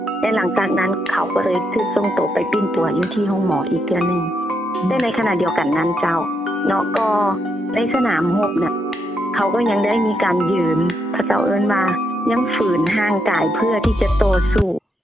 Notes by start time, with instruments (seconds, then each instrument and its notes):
Already playing: ambient pad G3 B3 D4 B4 F#5, synth keys F#4 B4
0.07 synth keys F#5, synth bell E6
0.56 synth keys G4, synth bell D6
0.81 synth keys F#4
1.06 finger snap
1.30 synth bell C6
1.54 synth keys F#5, synth bell B5
1.79 synth keys B4, synth bell A5
2.04 ambient pad A3 C4 E4 G4, synth keys G5, synth bell B5
2.52 synth keys B4, synth bell E6
2.78 synth keys G4
3.03 finger snap
3.51 synth keys G5
3.76 synth keys C5
4.00 ambient pad A3 D4 C5 F#5, synth keys F#5, synth bell D6
4.50 synth keys C5, synth bell C6
4.74 synth keys F#4, open hi-hat
5.00 finger snap
5.23 synth bell B5
5.48 synth keys F#5, synth bell A5
5.72 synth keys E5, synth bell C6
5.97 ambient pad G3 B3 B4, synth keys F#5, synth bell D6
6.46 synth keys G4, synth bell F#6
6.71 synth keys F#4
6.96 finger snap
7.45 synth keys F#5
7.69 synth keys B4
7.94 ambient pad A4, synth keys F#5, synth bell E6
8.43 synth keys G4, synth bell D6
8.68 synth keys F#4
8.93 finger snap
9.17 synth bell C6
9.41 synth keys F#5, synth bell B5
9.66 synth keys B4, synth bell A5
9.91 ambient pad A3 C4 E4 G4 B4, synth keys G5, synth bell B5
10.39 synth keys B4, synth bell E6
10.64 synth keys G4
10.90 finger snap
11.38 synth keys G5
11.63 synth keys C5
11.87 ambient pad A3 D4 E4 F#4 C5, synth keys F#5, synth bell D6
12.37 synth keys C5, synth bell C6
12.61 synth keys F#4, open hi-hat
12.87 finger snap
13.10 synth bell B5
13.35 synth keys F#5, synth bell A5
13.59 synth keys E5, synth bell C6
13.84 808-style bass G1, ambient pad D3 F#3 G3 B3 F#4, synth bell D6, kick, closed hi-hat, crash
14.09 808-style bass G1, closed hi-hat
14.33 synth bell F#6, closed hi-hat
14.58 808-style bass G1, kick, closed hi-hat